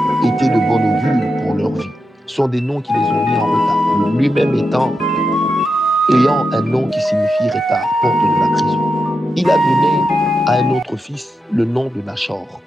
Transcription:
Already playing: B5
0.08 D#3 A3 B3 C4 F#4
0.24 F#5
0.40 D#3 A3 B3 C4 D#4
1.03 D#3 A3 B3 C4 D#4
1.17 D#3 A3 B3 C4 A4
2.88 G#5
2.94 E3 G#3 B3 D#4 G#4
3.27 E3 G#3 B3 D#4 G#4
3.41 B5
4.35 E3 G#3 A#3 C#4 G#4
4.79 A#5
5.00 E3 G#3 A#3 C#4 G#4 C6
5.16 E3 G#3 A#3 C#4 E4
5.32 C#6
5.48 E3 G#3 A#3 C#4 F#4
5.66 D#6
6.12 D#3 G3 A#3 C#4 E4
6.27 D#3 G3 A#3 C#4 E4
6.89 D#5
7.52 F#5
7.83 A#5
8.03 D#3 G#3 A#3 B3 F#4
8.35 D#3 G#3 A#3 B3 F#4
9.44 D#3 F#3 G#3 C#4 F4 A#5
10.09 D#3 F#3 G#3 C#4 F4 G#5
10.26 D#3 F#3 G#3 C#4 F4
10.58 D#3 F#3 G#3 C#4 D#4
10.74 F#5

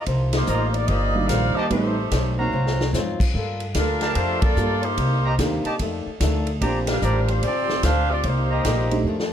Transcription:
0.06 C2 C3 F3 A#3 D#4, kick, ride
0.33 A#3 D#4 G4 C5, snare, ride
0.47 A1 C3 F3 A#3 D#4 F4 D5 D#5 A#5, hi-hat pedal
0.74 A#3 D#4 G4 D5, ride
0.87 G1 C3 F3 A#3 G4 D5 D#5, kick, ride
0.92 D#4
1.15 D#3 G3 A#3 D4 F4
1.27 A#1 C3 F3 A#3 D#4 A#4 D5 F5, kick, snare, hi-hat pedal, ride
1.32 D#4
1.55 A#3 D#4 G4 C5 D5 D#5 A5, muted upright bass stroke
1.70 A1 A2 G3 A3 B3 C4 D#4 G4 C5, kick, ride
2.11 B1 A2 G3 C4 D#4, kick, snare, hi-hat pedal, ride
2.38 F#3 A#3 C4 D#4 F#4 C5 F5 A#5
2.52 C2 G#2 F#3 C4 F4
2.67 snare
2.81 snare
2.93 F2 G#2 F#3 C4 F4, snare, hi-hat pedal
3.20 kick, crash
3.33 G2 G3 A#3 F4 A4, kick
3.60 ride
3.74 D2 F3 G3 A#3 D4 F4 A4 A#4, kick, snare, hi-hat pedal, ride
4.01 G4 A#4 F5 A5, snare, ride
4.15 F2 G3 A3 A#3 D4 F4 C5, kick, ride
4.19 A4
4.41 A#3 F4 A4 D5, kick, ride
4.56 G2 G3 A#3 D4 F4 A4, hi-hat pedal
4.83 A#3 D#4 G4 C5, ride
4.97 C2 C3 G3 A#3 D#4, kick, ride
5.24 G4 C5 D#5 A#5
5.39 D#2 C3 G3 A#3 C4 D4 D#4 G4, kick, snare, hi-hat pedal, ride
5.64 G4 D5 D#5 A5, muted upright bass stroke, ride
5.79 F2 D#3 A3, kick, ride
5.83 D4
6.06 muted upright bass stroke
6.20 D2 F2 D#3 A3 D4, kick, snare, hi-hat pedal, ride
6.47 ride
6.61 A#1 A#2 G3 A#3 C4 D4 F4 G4 C5 D5 A#5, kick, ride
6.65 C4 D4
6.87 G3 D4 F4 A#4, snare, ride
7.02 A1 A#2 G3 C4 D4 G4 C5 D5 A#5, hi-hat pedal
7.28 G3 D4 F4 C5, ride
7.43 G1 A#2 G3 C4 D4 F4 G4 D5, kick, ride
7.69 snare
7.83 D2 A#2 G3 C4 D4 G4 C5 F5, kick, snare, hi-hat pedal, ride
8.10 C4 F4 G4 D5
8.23 C2 C3 G3 A#3 D#4 G4 C5, kick, ride
8.28 D#4
8.50 G4 C5 D#5 A#5
8.65 A#1 C3 G3 A#3 D#4, kick, snare, hi-hat pedal, ride
8.91 A3 C4 D4 D#4 G4, ride
9.04 F2 D#3
9.08 A3 D4
9.20 snare

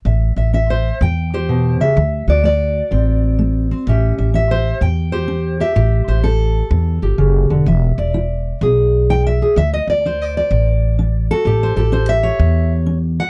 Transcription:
0.05 A1 A2 E5
0.36 A1 E5
0.53 C#4 E5
0.70 C5
1.01 E2 A2 G5
1.34 G4 C5
1.49 B2
1.80 C#3 E5
1.97 D2 D3
2.28 D2 F#4 D5
2.44 A3 D5
2.91 A1 A2 C4
3.39 A3
3.71 C4
3.87 A1 A2 C#4 G4 E5
4.18 A1 E5
4.34 C#4 E5
4.51 C5
4.81 E2 A2 G5
5.12 G4 C5
5.28 C#4
5.60 G4 E5
5.75 A1 A2 G4
6.08 A1 C5
6.24 C#4 A4
6.71 E2 A2
7.02 G1 G4
7.18 F#1 C#3
7.50 E1 D3
7.66 E1 E3 E5
7.98 E1 D5
8.14 E4
8.61 B1 B3 G#4
9.10 E4 G5
9.27 E5
9.42 G#4
9.56 D2 D3 E5
9.74 D#5
9.87 D2 D5
10.06 D4 C5
10.22 D5
10.37 D5
10.51 A1 A2
10.99 D4
11.31 F#4 A4
11.45 A1 A2 G4
11.63 C5
11.76 A1 G4 A4
11.92 C#4 C5
12.09 E5
12.23 C#5
12.39 E2 A2
12.86 C#4
13.20 F#5

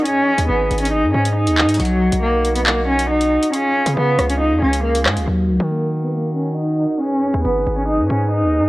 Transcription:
Already playing: D#4
0.06 C#4 G#4 D#5 G#5, closed hi-hat
0.38 D#2, closed hi-hat
0.48 G#1 B3
0.71 G#1, closed hi-hat
0.78 C#4, closed hi-hat
0.85 closed hi-hat
0.93 D#4
1.03 G#2
1.14 G#2 C#4
1.25 closed hi-hat
1.36 D#4
1.47 D#2, closed hi-hat
1.58 clap
1.63 G#2
1.69 closed hi-hat
1.74 closed hi-hat
1.80 B1 F#3 D#4 F#4 F#5, closed hi-hat
1.85 closed hi-hat
2.12 B1, closed hi-hat
2.23 A#3
2.45 closed hi-hat
2.56 B3, closed hi-hat
2.67 A#3, clap
2.88 C#4
2.99 closed hi-hat
3.10 D#4
3.21 closed hi-hat
3.43 closed hi-hat
3.53 C#4 F4 G#4 F5, closed hi-hat
3.86 C#3, closed hi-hat
3.97 C#3 B3
4.19 C#2, cross-stick, closed hi-hat
4.30 C#4, closed hi-hat
4.40 D#4
4.51 F2
4.62 C#2 C#4
4.73 closed hi-hat
4.84 A#3
4.95 closed hi-hat
5.06 G#2 G#3, cross-stick, clap
5.17 C#2, closed hi-hat
5.27 D#2 F#3 D#4 F#4 A#4 F#5
5.49 C#2
5.60 D#3
5.71 A#3
6.04 B3
6.15 A#3
6.36 C#4
6.58 D#4
7.01 C#4 G#4 B4 G#5
7.34 D#2
7.44 G#1 B3
7.67 G#1
7.77 C#4
7.88 D#4
7.99 G#2
8.10 G#2 C#4
8.32 D#4
8.43 D#2
8.59 G#2

